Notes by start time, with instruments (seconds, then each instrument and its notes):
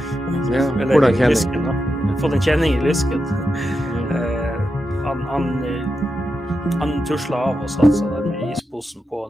Already playing: synth drone C#2, ambient pad C#3 C#4 F4 G#4
0.11 synth arpeggio sound C#2
0.27 synth arpeggio sound F3
0.43 synth arpeggio sound C#2
0.59 synth arpeggio sound C#3
0.75 synth arpeggio sound G#2
0.91 synth arpeggio sound G#2
1.07 synth arpeggio sound G2
1.23 synth arpeggio sound C#2
1.39 synth arpeggio sound F2
1.55 synth arpeggio sound F3
1.71 synth arpeggio sound C#2
1.87 synth arpeggio sound C#2
2.03 synth arpeggio sound G#2
2.19 synth arpeggio sound C#3
2.35 synth arpeggio sound G2
2.50 synth arpeggio sound C#2
2.67 synth arpeggio sound C#2
2.83 synth arpeggio sound F3
2.99 synth arpeggio sound C#2
3.14 synth arpeggio sound C#3
3.30 synth arpeggio sound G#2
3.46 synth arpeggio sound G#2
3.63 synth arpeggio sound G2
3.79 synth arpeggio sound C#2
3.95 synth arpeggio sound F2
4.10 synth arpeggio sound F3
4.26 synth arpeggio sound C#2
4.42 synth arpeggio sound C#2
4.58 synth arpeggio sound G#2
4.74 synth arpeggio sound C#3
4.90 synth arpeggio sound G2
5.06 synth arpeggio sound C#2
5.22 synth arpeggio sound C#2
5.38 synth arpeggio sound F3
5.54 synth arpeggio sound C#2
5.70 synth arpeggio sound C#3
5.86 synth arpeggio sound G#2
6.02 synth arpeggio sound G#2
6.18 synth arpeggio sound G2
6.34 synth arpeggio sound C#2
6.50 synth arpeggio sound F2
6.66 synth arpeggio sound F3
6.82 synth arpeggio sound C#2
6.98 synth arpeggio sound C#2
7.13 synth arpeggio sound G#2
7.30 synth arpeggio sound C#3
7.46 synth arpeggio sound G2
7.62 synth arpeggio sound C#2
7.77 synth drone F2, synth arpeggio sound F2, ambient pad F3 F4 G4 G#4, analog synth lead C5
7.93 synth arpeggio sound G#3
8.10 synth arpeggio sound F2
8.25 synth arpeggio sound F3
8.41 synth arpeggio sound C3, analog synth lead F5